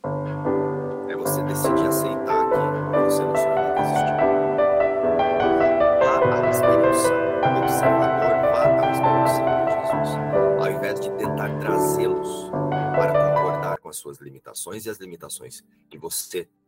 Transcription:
\new Staff \with { instrumentName = "Upright piano" } { \time 3/4 \key g \major \tempo 4 = 144 << { r2. | r2 r8 a'8 | b'4 d''4 e''8 fis''8 | g''8 fis''8 e''4 d''8 e''8~ |
e''8 g''8 fis''8 e''8 d''8 c''8 | b'8 e''8 d''8 c''8 b'8 r8 | g''8 fis''8 e''8 fis''8 e''8 d''8 | e''8 g''8 a''8 e''8 fis''8 e''8 |
e''4 d''2~ | d''2~ d''8 r8 | r8 fis''8 e''8 d''8 b''4 | } \\ { g,,4 <b d' g'>2 | g,,4 <c' e' g'>2 | g,,4 <b d' g'>2 | d,4 <b d' g'>2 |
e,4 <b e' g'>2 | b,4 <b e' g'>2 | c,4 <c' e' a'>2 | c,4 <c' e' a'>2 |
d,4 <g g' b'>2 | d,4 <fis d' a'>2 | g,,4 <d d' b'>2 | } >> }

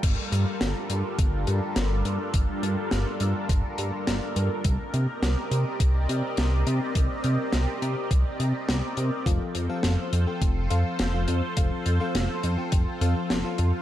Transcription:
<<
  \new Staff \with { instrumentName = "Analog synth pad" } { \time 4/4 \key g \minor \tempo 4 = 104 <g d' f' a' bes'>1~ | <g d' f' a' bes'>1 | <c' g' d'' ees''>1~ | <c' g' d'' ees''>1 |
<f' a' c''>1~ | <f' a' c''>1 | }
  \new Staff \with { instrumentName = "FM electric piano" } { \time 4/4 \key g \minor r1 | r1 | r1 | r1 |
<f c' f' a' f''>8. <f c' f' a' f''>4 <f c' f' a' g''>8. <f c' f' a' f''>8. <f c' f' a' f''>8. | <f c' f' a' f''>8. <f c' f' a' f''>4 <f c' f' a' g''>8. <f c' f' a' f''>8. <f c' f' a' f''>8. | }
  \new Staff \with { instrumentName = "Analog synth bass" } { \clef bass \time 4/4 \key g \minor g,,8 g,8 g,,8 g,8 g,,8 g,8 g,,8 g,8 | g,,8 g,8 g,,8 g,8 g,,8 g,8 g,,8 g,8 | c,8 c8 c,8 c8 c,8 c8 c,8 c8 | c,8 c8 c,8 c8 c,8 c8 c,8 c8 |
f,,8 f,8 f,,8 f,8 f,,8 f,8 f,,8 f,8 | f,,8 f,8 f,,8 f,8 f,,8 f,8 f,,8 f,8 | }
  \new DrumStaff \with { instrumentName = "Drums" } \drummode { \time 4/4 <cymc hh bd>8 hh8 <hh sn>8 hh8 <hh bd>8 hh8 <hh sn>8 hh8 | <hh bd>8 hh8 <hh sn>8 hh8 <hh bd>8 hh8 <hh sn>8 hh8 | <hh bd>8 hh8 <hh sn>8 hh8 <hh bd>8 hh8 <hh sn>8 hh8 | <hh bd>8 hh8 <hh sn>8 hh8 <hh bd>8 hh8 <hh sn>8 hh8 |
<hh bd>8 hh8 <hh sn>8 hh8 <hh bd>8 hh8 <hh sn>8 hh8 | <hh bd>8 hh8 <hh sn>8 hh8 <hh bd>8 hh8 <hh sn>8 hh8 | }
>>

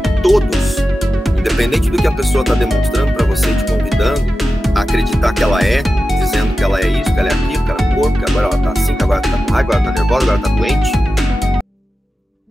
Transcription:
<<
  \new Staff \with { instrumentName = "Soft synth lead" } { \time 4/4 \key fis \dorian \tempo 4 = 124 dis''4 cis''8 cis''4. r4 | gis''8 fis''4 dis''8 dis''8 cis''8 dis''4 | e''2 gis''4. r8 | gis''8 fis''4 e''8 e''8 fis''8 a''4 |
fis''2 fis''4 gis''4 | fis''8 a''4 gis''8 fis''8 gis''8 fis''8 fis''8 | }
  \new Staff \with { instrumentName = "Synth arpeggio sound" } { \time 4/4 \key fis \dorian a'16 fis'8 fis'16 dis'8 cis'16 e'16 e'16 fis'16 e'16 fis'16 e'16 cis'16 e'16 e'16 | gis'16 fis'8 fis'16 dis'8 cis'16 dis'16 dis'16 fis'16 e'16 fis'16 dis'16 b16 dis'16 dis'16 | gis'16 e'8 e'16 dis'8 cis'16 e'16 e'16 fis'16 e'16 fis'16 e'16 cis'16 dis'16 dis'16 | a'16 fis'8 fis'16 dis'8 cis'16 e'16 e'16 fis'16 e'16 fis'16 e'16 cis'16 e'16 e'16 |
a'16 fis'8 fis'16 dis'8 cis'16 e'16 e'16 fis'16 e'16 fis'16 e'16 cis'16 e'16 e'16 | gis'16 fis'8 fis'16 dis'8 cis'16 dis'16 dis'16 fis'16 e'16 fis'16 dis'16 b16 dis'16 dis'16 | }
  \new Staff \with { instrumentName = "Analog polysynth" } { \time 4/4 \key fis \dorian <a cis' e' fis'>1 | <gis b dis' fis'>1 | <gis b e' gis'>1 | <a cis' e' fis'>1~ |
<a cis' e' fis'>1 | <gis b dis' fis'>1 | }
  \new Staff \with { instrumentName = "Analog synth bass" } { \clef bass \time 4/4 \key fis \dorian fis,,8 fis,,8 fis,,8 fis,,8 fis,,8 fis,,8 e,,8 fis,,8 | gis,,8 gis,,8 gis,,8 gis,,8 gis,,8 gis,,8 fis,,8 fis,,8 | e,,8 e,,8 e,,8 e,,8 e,,8 e,,8 e,,8 e,,8 | fis,,8 fis,,8 fis,,8 fis,,8 fis,,8 fis,,8 e,,8 e,,8 |
fis,,8 fis,,8 fis,,8 fis,,8 fis,,8 fis,,8 e,,8 fis,,8 | gis,,8 gis,,8 gis,,8 gis,,8 gis,,8 gis,,8 fis,,8 fis,,8 | }
  \new DrumStaff \with { instrumentName = "Drums" } \drummode { \time 4/4 <hh bd>8 hh8 <hh sn>8 hh8 hh8 <hh bd>8 <hc hh sn>8 <hh bd>8 | <hh bd>8 hh8 <hh sn>8 hh8 hh8 <hh bd>8 <hc hh sn>8 hh8 | <hh bd>8 hh8 <hh sn>8 <hh bd>8 hh8 <hh bd>8 <hc hh sn>8 <hho bd>8 | <hh bd>8 hh8 <hh sn>8 hh8 hh8 <hh bd>8 <hc hh sn>8 hh8 |
<hh bd>8 hh8 <hh sn>8 hh8 hh8 <hh bd>8 <hc hh sn>8 <hh bd>8 | <hh bd>8 hh8 <hh sn>8 hh8 hh8 <hh bd>8 <hc hh sn>8 hh8 | }
>>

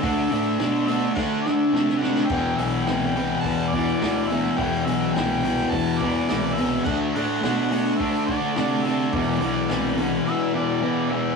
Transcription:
<<
  \new Staff \with { instrumentName = "Harmonica" } { \time 4/4 \key e \minor \tempo 4 = 105 e''4. e''8 fis''8 e''4 fis''16. e''32 | g''8 e''8 g''4 a''8 d''4 e''8 | g''8 e''8 g''4 a''8 d''4 e''8 | fis''8 fis''4. e''8 d''4 e''8 |
d''4. r8 e''8 d''4 e''8 | }
  \new Staff \with { instrumentName = "Distorted electric guitar" } { \clef bass \time 4/4 \key e \minor <d a d'>8 <d a d'>8 <d a d'>8 <d a d'>8 <d a d'>8 <d a d'>8 <d a d'>8 <d a d'>8 | <e, b, e>8 <e, b, e>8 <e, b, e>8 <e, b, e>8 <e, b, e>8 <e, b, e>8 <e, b, e>8 <e, b, e>8 | <e, b, e>8 <e, b, e>8 <e, b, e>8 <e, b, e>8 <e, b, e>8 <e, b, e>8 <e, b, e>8 <e, b, e>8 | <d a d'>8 <d a d'>8 <d a d'>8 <d a d'>8 <d a d'>8 <d a d'>8 <d a d'>8 <d a d'>8 |
<e, b, e>8 <e, b, e>8 <e, b, e>8 <e, b, e>8 <e, b, e>8 <e, b, e>8 <e, b, e>8 <e, b, e>8 | }
  \new Staff \with { instrumentName = "Fingered electric bass" } { \clef bass \time 4/4 \key e \minor d,8 a,8 b,4 d4 c4 | e,,8 b,,8 c,4 e,4 d,4 | e,,8 b,,8 c,4 e,4 c,4 | d,8 a,8 b,4 d4 c4 |
e,,8 b,,8 c,4 r2 | }
  \new DrumStaff \with { instrumentName = "Drums" } \drummode { \time 4/4 <hho bd>8 hho8 <hho sn>8 hho8 <bd sn>8 sn8 sn16 sn16 sn16 sn16 | <cymc bd>8 hho8 <hho sn>8 hho8 <hho bd>8 <hho bd>8 <hho sn>8 hho8 | <hho bd>8 hho8 <hho sn>8 hho8 <hho bd>8 <hho bd>8 <hho sn>8 hho8 | <cymc bd>8 hho8 <hho sn>8 hho8 <hho bd>8 <hho bd>8 <hho sn>8 hho8 |
<hho bd>8 hho8 <hho sn>8 hho8 r4 r4 | }
>>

